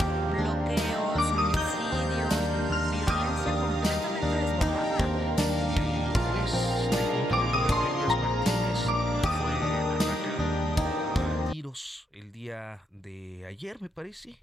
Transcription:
0.00 0.34 D#2 loud
0.00 0.74 D#3 medium
0.00 0.77 A#3 medium
0.00 0.78 D4 medium
0.00 0.38 G4 medium
0.00 6.11 G4 medium
0.00 0.78 G4 loud
0.00 11.53 A#4 medium
0.00 6.12 F5 medium
0.00 11.53 A#5 loud
0.00 kick loud
0.00 ride medium
0.38 0.89 D#2 loud
0.38 0.77 D4 medium
0.38 3.16 C6 medium
0.75 1.51 D#3 medium
0.75 1.54 A#3 medium
0.75 1.55 D4 medium
0.75 1.16 D#4 medium
0.75 snare loud
0.75 ride medium
0.75 tambourine medium
0.80 1.55 G4 medium
1.16 1.66 D#2 loud
1.16 1.53 D4 medium
1.16 1.35 D6 medium
1.38 1.56 D#6 medium
1.52 3.05 D#3 medium
1.52 3.08 A#3 medium
1.52 1.92 D#4 medium
1.52 kick loud
1.52 ride medium
1.56 3.10 D4 medium
1.56 3.10 G4 medium
1.56 2.74 G6 loud
1.92 2.26 D#2 medium
1.92 2.30 C4 medium
2.30 2.65 D#2 loud
2.30 3.08 D4 medium
2.30 snare loud
2.30 ride medium
2.30 tambourine medium
2.69 3.04 D#2 loud
2.69 5.37 F5 medium
2.69 3.10 F6 medium
3.06 3.42 D#2 loud
3.06 4.58 D#3 medium
3.06 4.62 A#3 medium
3.06 3.46 G4 loud
3.06 kick loud
3.06 ride medium
3.10 4.63 D4 medium
3.10 4.64 G4 medium
3.10 4.59 D#6 medium
3.46 3.97 D#2 loud
3.46 3.84 D4 medium
3.84 4.22 D#4 medium
3.84 6.50 G5 medium
3.84 snare loud
3.84 ride medium
3.84 tambourine medium
4.22 4.74 D#2 loud
4.22 4.61 D4 medium
4.59 6.14 D#3 medium
4.59 6.16 A#3 medium
4.59 4.99 D#4 loud
4.59 kick loud
4.59 ride medium
4.64 6.16 D4 loud
4.64 6.17 G4 medium
4.99 5.34 D#2 medium
4.99 5.38 C4 medium
4.99 kick loud
5.38 5.72 D#2 loud
5.38 6.15 D4 medium
5.38 snare loud
5.38 ride medium
5.38 tambourine medium
5.76 6.11 D#2 loud
5.76 kick loud
6.14 6.49 A#1 loud
6.14 6.92 A#2 medium
6.14 6.88 F3 medium
6.14 6.90 G#3 medium
6.14 6.92 D4 loud
6.14 6.54 F4 medium
6.14 6.93 F4 medium
6.14 9.20 G#4 medium
6.14 9.20 F5 medium
6.14 kick loud
6.14 ride medium
6.53 7.04 A#1 loud
6.53 6.92 C4 medium
6.89 7.29 F3 medium
6.89 7.30 G#3 medium
6.89 7.31 D4 medium
6.89 snare loud
6.89 ride medium
6.89 tambourine medium
6.94 7.29 F4 medium
7.30 7.82 A#1 loud
7.30 7.70 G#3 medium
7.30 7.69 C4 medium
7.30 7.70 D4 soft
7.30 7.69 F4 medium
7.30 7.52 D6 loud
7.53 7.72 D#6 loud
7.67 9.22 A#2 medium
7.67 9.21 F3 medium
7.67 9.24 G#3 medium
7.67 8.08 D4 loud
7.67 kick loud
7.67 ride medium
7.72 9.25 D4 medium
7.72 9.26 F4 medium
7.72 8.10 C6 medium
8.08 8.42 A#1 medium
8.08 8.47 C4 medium
8.08 8.88 A#5 loud
8.46 8.80 A#1 loud
8.46 9.24 D4 medium
8.46 snare loud
8.46 ride medium
8.46 tambourine medium
8.85 9.19 A#1 loud
8.85 9.26 D6 loud
9.22 9.57 D#2 loud
9.22 10.75 D#3 medium
9.22 10.77 A#3 medium
9.22 11.53 G4 medium
9.22 9.62 G4 loud
9.22 11.53 G5 medium
9.22 11.51 D#6 loud
9.22 kick loud
9.22 ride medium
9.26 10.79 D4 medium
9.26 10.81 G4 medium
9.62 10.13 D#2 loud
9.62 10.00 D4 medium
10.00 10.39 D#4 medium
10.00 snare loud
10.00 ride medium
10.00 tambourine medium
10.39 10.90 D#2 loud
10.39 10.77 D4 medium
10.75 11.53 D#3 medium
10.75 11.53 A#3 medium
10.75 11.15 D#4 loud
10.75 kick loud
10.75 ride medium
10.79 11.53 D4 loud
10.79 11.53 G4 medium
11.16 11.50 D#2 loud
11.16 11.53 C4 medium
11.16 kick medium

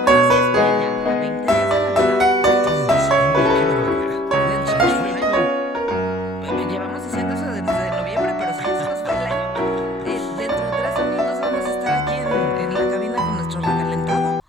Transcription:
0.07 0.55 B2 medium
0.07 0.31 C#5 loud
0.30 0.55 B4 loud
0.54 1.01 G#3 medium
0.54 1.01 B3 medium
0.54 1.01 D#4 medium
0.54 1.27 G#4 loud
1.05 1.47 G#3 medium
1.05 1.47 B3 medium
1.05 1.47 D#4 medium
1.48 1.96 G2 medium
1.48 1.73 E5 loud
1.71 1.97 D5 loud
1.96 2.42 G3 medium
1.96 2.42 B3 medium
1.96 2.43 F#4 medium
1.96 2.22 E5 loud
2.20 2.45 F#5 loud
2.44 2.88 G3 medium
2.44 2.88 B3 medium
2.44 2.88 F#4 medium
2.44 2.66 D5 loud
2.67 2.90 D5 loud
2.89 3.36 C#2 medium
2.89 3.13 E5 loud
3.11 3.37 C#5 loud
3.35 3.82 G3 medium
3.35 3.83 C#4 medium
3.35 3.83 E4 medium
3.35 3.44 B4 medium
3.45 3.53 A4 medium
3.50 4.09 B4 medium
3.87 4.29 G3 medium
3.87 4.29 C#4 medium
3.87 4.29 E4 medium
4.31 4.81 C#2 medium
4.31 4.68 C#5 medium
4.67 4.81 D#5 medium
4.80 5.32 B3 medium
4.80 5.32 C#4 medium
4.80 5.32 F4 medium
4.80 5.21 F5 loud
5.22 5.36 D#5 medium
5.33 5.87 B3 soft
5.33 5.87 C#4 soft
5.33 5.87 F4 medium
5.33 5.76 C#5 medium
5.75 5.87 A#4 medium
5.88 6.48 F#2 medium
5.88 6.49 A#4 medium
6.48 7.08 B3 medium
6.48 7.08 D4 medium
6.48 7.09 F#4 medium
6.48 7.11 B4 medium
7.13 7.68 F#2 medium
7.13 7.66 A#3 soft
7.13 7.66 C#4 soft
7.13 7.67 F#4 soft
7.68 8.18 B1 medium
7.68 7.93 E5 medium
7.92 8.18 D5 medium
8.16 8.63 F#3 soft
8.16 8.63 D4 soft
8.16 8.63 F#4 medium
8.16 8.42 E5 medium
8.41 8.65 F#5 medium
8.64 9.07 F#3 soft
8.64 9.07 D4 soft
8.64 9.08 F#4 soft
8.64 8.85 D5 medium
8.87 9.10 D5 medium
9.09 9.57 B1 medium
9.09 9.33 E5 medium
9.31 9.57 C#5 medium
9.56 10.03 F#3 soft
9.56 10.03 C#4 soft
9.56 10.03 E4 medium
9.56 10.40 A#4 medium
10.06 10.48 F#3 soft
10.06 10.48 C#4 soft
10.06 10.48 E4 soft
10.38 10.51 C#5 medium
10.49 10.96 B1 medium
10.49 10.73 D5 medium
10.72 10.85 C#5 medium
10.84 10.97 E5 medium
10.96 11.41 F#3 soft
10.96 11.41 B3 soft
10.96 11.41 F#4 medium
10.96 11.21 D5 medium
11.19 11.43 E5 medium
11.43 11.84 F#3 soft
11.43 11.84 B3 soft
11.43 11.84 F#4 soft
11.43 11.55 D5 medium
11.53 11.65 C#5 medium
11.65 11.87 D5 medium
11.86 12.32 D2 medium
11.86 12.09 F#5 medium
12.07 12.24 D5 medium
12.26 12.33 C#5 medium
12.31 12.74 F#3 soft
12.31 12.74 B3 soft
12.31 12.74 F#4 medium
12.31 12.77 B4 medium
12.75 13.17 F#3 soft
12.75 13.17 B3 soft
12.75 13.17 F#4 soft
12.75 13.19 D5 medium
13.18 13.64 E2 medium
13.18 13.64 B5 medium
13.63 14.06 E3 medium
13.63 14.06 B3 soft
13.63 14.06 G4 medium
13.63 14.08 A5 medium
14.08 14.40 E3 soft
14.08 14.40 B3 soft
14.08 14.40 G4 soft
14.08 14.40 G5 medium

